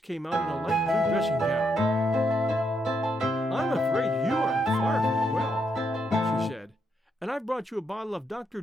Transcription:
0.31 1.73 E2 medium
0.31 0.67 E4 medium
0.31 0.68 G#4 medium
0.31 0.68 B4 medium
0.31 0.67 E5 medium
0.31 0.68 G#5 medium
0.68 1.03 E3 medium
0.68 0.86 E4 medium
0.68 0.85 B4 medium
0.68 0.86 E5 soft
0.68 0.85 G#5 medium
0.86 1.03 E4 soft
0.86 1.03 B4 soft
0.86 1.38 E5 medium
0.86 1.03 G#5 soft
1.03 1.40 G#3 soft
1.03 1.39 E4 soft
1.03 1.39 B4 medium
1.03 1.38 E5 soft
1.03 1.39 G#5 soft
1.39 1.76 E3 soft
1.39 1.58 E4 medium
1.39 1.58 B4 medium
1.39 1.78 D5 medium
1.39 1.58 E5 medium
1.39 1.57 G#5 medium
1.58 1.75 E4 soft
1.58 1.76 B4 soft
1.58 1.76 G#5 soft
1.76 3.18 A2 medium
1.76 2.12 E4 medium
1.76 2.12 A4 medium
1.76 2.13 C5 medium
1.76 1.91 D#5 medium
1.76 2.11 E5 medium
1.76 2.13 A5 medium
1.91 2.85 E5 medium
2.13 2.49 C4 medium
2.13 2.30 E4 soft
2.13 2.30 C5 medium
2.13 2.31 E5 soft
2.13 2.29 A5 medium
2.30 2.47 E4 soft
2.30 2.48 C5 soft
2.30 2.49 A5 soft
2.48 2.84 E4 medium
2.48 2.85 E4 soft
2.48 2.85 C5 medium
2.48 2.84 E5 soft
2.48 2.85 A5 medium
2.85 3.21 C4 soft
2.85 3.04 E4 medium
2.85 3.02 C5 medium
2.85 3.03 E5 medium
2.85 3.02 A5 medium
3.03 3.19 E4 soft
3.03 3.20 C5 soft
3.03 3.21 A5 medium
3.20 4.63 C3 medium
3.20 3.56 E4 medium
3.20 3.57 G4 medium
3.20 3.57 C5 medium
3.20 3.55 E5 medium
3.20 3.57 G5 medium
3.56 3.76 E4 soft
3.56 3.94 E4 soft
3.56 3.75 C5 medium
3.56 3.75 E5 soft
3.56 3.75 G5 medium
3.76 3.93 E4 soft
3.76 3.93 C5 soft
3.76 4.30 E5 medium
3.76 3.94 G5 medium
3.94 4.29 E4 soft
3.94 4.29 G4 soft
3.94 4.29 C5 medium
3.94 4.28 E5 medium
3.94 4.30 G5 medium
4.29 4.48 E4 medium
4.29 4.66 E4 medium
4.29 4.47 C5 medium
4.29 4.48 E5 medium
4.29 4.67 G5 medium
4.29 4.47 G5 medium
4.48 4.65 E4 soft
4.48 4.65 C5 soft
4.48 4.67 G5 soft
4.66 6.08 A2 medium
4.66 5.02 E4 medium
4.66 5.02 A4 medium
4.66 5.02 C5 medium
4.66 5.02 E5 medium
4.66 4.75 A5 medium
4.66 5.03 A5 medium
4.74 4.81 C6 medium
4.80 4.95 G#5 medium
4.95 5.75 A5 medium
5.03 5.38 C4 soft
5.03 5.21 E4 medium
5.03 5.20 C5 soft
5.03 5.21 E5 soft
5.03 5.20 A5 medium
5.21 5.39 E4 soft
5.21 5.39 C5 soft
5.21 5.39 A5 medium
5.39 5.75 E4 soft
5.39 5.76 C5 soft
5.39 5.74 E5 soft
5.39 5.76 A5 medium
5.75 6.11 C4 medium
5.75 5.94 E4 medium
5.75 5.94 C5 medium
5.75 5.94 E5 medium
5.75 5.93 A5 medium
5.94 6.12 E4 soft
5.94 6.12 C5 soft
5.94 6.12 A5 soft
6.11 6.45 A2 soft
6.11 6.45 E3 soft
6.11 6.45 A3 soft
6.11 6.45 E4 soft
6.11 6.41 E4 medium
6.11 6.41 A4 medium
6.11 6.46 C5 soft
6.11 6.42 C5 medium
6.11 6.41 E5 medium
6.11 6.46 E5 medium
6.11 6.46 A5 medium
6.11 6.42 A5 medium

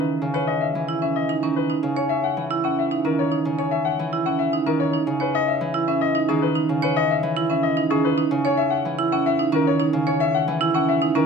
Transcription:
0.00 0.20 C#3 medium
0.00 1.42 D#3 medium
0.00 0.74 E3 medium
0.00 0.11 B4 medium
0.22 1.72 C#3 medium
0.34 0.52 B4 medium
0.34 0.52 C#5 medium
0.47 0.65 D#5 medium
0.61 0.79 E5 medium
0.75 1.72 E3 soft
0.89 1.06 E4 medium
1.02 1.19 C#4 soft
1.02 1.19 E5 soft
1.16 1.33 D#5 soft
1.29 1.47 D#4 medium
1.43 1.72 D#3 soft
1.43 1.60 C#4 medium
1.56 1.74 B4 soft
1.70 1.87 D#4 medium
1.83 3.44 C#3 medium
1.96 2.14 C#5 soft
1.96 2.14 C#5 medium
2.09 2.27 E5 medium
2.24 2.41 F#5 medium
2.37 3.98 E3 medium
2.51 2.68 E4 medium
2.64 2.82 C#4 medium
2.64 2.82 F#5 medium
2.79 2.95 E5 soft
2.91 3.09 D#4 medium
3.05 4.65 D#3 medium
3.05 3.22 C#4 medium
3.05 3.22 A#4 medium
3.19 3.36 C#5 medium
3.32 3.49 D#4 medium
3.45 4.96 C#3 medium
3.58 3.76 C#5 medium
3.71 3.89 E5 medium
3.85 4.03 F#5 medium
3.99 4.96 E3 medium
4.13 4.30 E4 medium
4.26 4.44 C#4 medium
4.26 4.44 F#5 medium
4.39 4.57 E5 medium
4.53 4.71 D#4 medium
4.66 4.96 D#3 medium
4.66 4.84 C#4 medium
4.66 4.84 A#4 medium
4.80 4.98 C#5 medium
4.93 5.11 D#4 medium
5.07 6.68 C#3 medium
5.20 5.38 B4 medium
5.20 5.38 C#5 medium
5.35 5.52 D#5 medium
5.48 5.65 E5 medium
5.61 7.22 E3 medium
5.74 5.92 E4 medium
5.88 6.06 C#4 medium
5.88 6.06 E5 medium
6.01 6.19 D#5 medium
6.15 6.33 D#4 medium
6.28 7.89 D#3 medium
6.28 6.46 C#4 medium
6.28 6.46 G#4 medium
6.42 6.60 B4 medium
6.55 6.73 D#4 medium
6.69 8.20 C#3 medium
6.82 7.00 B4 medium
6.82 7.00 C#5 medium
6.96 7.14 D#5 medium
7.11 7.28 E5 medium
7.23 8.20 E3 medium
7.37 7.54 E4 medium
7.50 7.68 C#4 medium
7.50 7.68 E5 medium
7.63 7.81 D#5 medium
7.77 7.95 D#4 medium
7.90 8.20 D#3 medium
7.90 8.08 C#4 medium
7.90 8.08 G#4 medium
8.05 8.22 B4 medium
8.18 8.35 D#4 medium
8.31 9.92 C#3 medium
8.45 8.62 C#5 medium
8.45 8.63 C#5 medium
8.57 8.76 E5 medium
8.70 8.89 F#5 medium
8.85 10.47 E3 medium
8.99 9.16 E4 medium
9.12 9.30 C#4 medium
9.12 9.30 F#5 medium
9.26 9.44 E5 medium
9.39 9.57 D#4 medium
9.52 11.14 D#3 medium
9.52 9.70 C#4 medium
9.52 9.71 A#4 medium
9.67 9.84 C#5 medium
9.80 9.97 D#4 medium
9.93 11.26 C#3 medium
10.07 10.25 C#5 medium
10.20 10.38 E5 medium
10.34 10.52 F#5 medium
10.48 11.26 E3 medium
10.61 10.79 E4 medium
10.75 10.92 C#4 medium
10.75 10.92 F#5 medium
10.89 11.06 E5 medium
11.02 11.19 D#4 medium
11.15 11.26 D#3 medium
11.15 11.26 C#4 medium
11.15 11.26 A#4 medium

